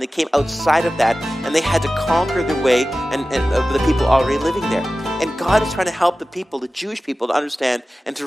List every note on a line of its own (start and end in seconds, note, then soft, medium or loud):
0.37 1.35 A1 medium
0.37 1.18 A2 medium
0.37 0.79 A3 medium
0.59 1.19 E4 medium
0.79 1.20 E3 medium
0.79 0.89 A3 medium
0.79 1.21 A3 medium
0.79 1.21 C4 medium
0.79 0.89 E4 medium
0.79 1.21 E4 medium
0.79 0.89 C5 loud
0.79 0.90 A5 loud
1.01 1.43 A4 medium
1.01 1.22 F5 medium
1.21 1.43 E3 medium
1.21 1.64 A3 medium
1.21 1.43 A3 medium
1.21 1.32 A3 medium
1.21 1.43 C4 loud
1.21 1.32 E4 medium
1.21 1.42 E4 loud
1.21 1.32 C5 medium
1.21 1.44 E5 medium
1.21 1.32 A5 loud
1.43 1.65 C4 soft
1.43 1.64 E4 medium
1.43 1.65 A4 medium
1.43 1.64 C5 medium
1.64 2.63 G1 medium
1.64 2.46 G2 medium
1.64 2.07 B3 medium
1.64 1.86 D5 medium
1.86 2.07 D#5 medium
2.06 2.48 D3 medium
2.06 2.48 G3 medium
2.06 2.17 B3 medium
2.06 2.68 B3 medium
2.06 2.48 B3 loud
2.06 2.17 G4 loud
2.06 2.49 G4 loud
2.06 2.17 D5 medium
2.06 2.28 E5 medium
2.06 2.17 G5 loud
2.28 2.70 A4 medium
2.28 2.49 F5 loud
2.49 2.90 D3 loud
2.49 2.91 G3 medium
2.49 2.59 B3 medium
2.49 2.91 B3 loud
2.49 3.10 G4 medium
2.49 2.60 G4 medium
2.49 2.91 G4 loud
2.49 2.60 D5 medium
2.49 2.71 G5 medium
2.49 2.60 G5 loud
2.71 3.31 A4 medium
2.71 2.92 F5 medium
2.92 3.25 D2 medium
2.92 3.34 D3 medium
2.92 3.34 B3 medium
2.92 3.53 E5 medium
3.15 3.74 G4 medium
3.35 3.72 C2 medium
3.35 3.76 D3 medium
3.35 3.76 G3 medium
3.35 3.77 B3 medium
3.35 3.45 B3 medium
3.35 3.76 B3 medium
3.35 3.45 G4 medium
3.35 3.77 G4 medium
3.35 3.45 D5 medium
3.35 3.45 G5 loud
3.56 3.98 A4 medium
3.56 3.77 C5 medium
3.77 4.14 B1 medium
3.77 3.98 D3 medium
3.77 3.99 G3 medium
3.77 3.87 B3 medium
3.77 4.20 B3 medium
3.77 3.99 B3 loud
3.77 3.87 G4 medium
3.77 3.98 G4 medium
3.77 3.98 B4 medium
3.77 3.88 D5 loud
3.77 3.88 G5 loud
3.99 4.21 B3 soft
3.99 4.19 G4 medium
3.99 4.21 A4 medium
3.99 4.19 D5 loud
4.19 5.18 A1 medium
4.19 5.01 A2 medium
4.19 4.62 A3 medium
4.19 4.41 C5 medium
4.41 5.01 E4 medium
4.41 4.61 B4 medium
4.61 5.03 E3 medium
4.61 5.03 A3 medium
4.61 4.72 A3 medium
4.61 5.23 A3 medium
4.61 5.04 C4 medium
4.61 4.72 E4 loud
4.61 5.04 E4 loud
4.61 4.83 A4 medium
4.61 4.72 C5 medium
4.61 4.73 A5 loud
4.84 5.05 G4 medium
4.84 5.26 A4 medium
5.04 5.25 E3 medium
5.04 5.26 A3 medium
5.04 5.15 A3 medium
5.04 5.26 C4 medium
5.04 5.48 E4 medium
5.04 5.15 E4 medium
5.04 5.25 E4 loud
5.04 5.18 A4 medium
5.04 5.15 C5 loud
5.04 5.15 A5 medium
5.26 5.47 C4 soft
5.26 5.46 E4 medium
5.26 5.48 A4 medium
5.46 5.68 A1 medium
5.46 5.64 A2 medium
5.46 5.65 E3 medium
5.46 5.65 A3 medium
5.46 5.68 A3 medium
5.46 5.65 C4 medium
5.46 5.69 C4 medium
5.46 5.65 E4 medium
5.46 5.66 E4 loud
5.46 5.68 A4 medium
5.46 5.66 C5 medium
5.46 5.66 A5 medium
5.52 5.70 E4 medium
5.52 5.71 A4 medium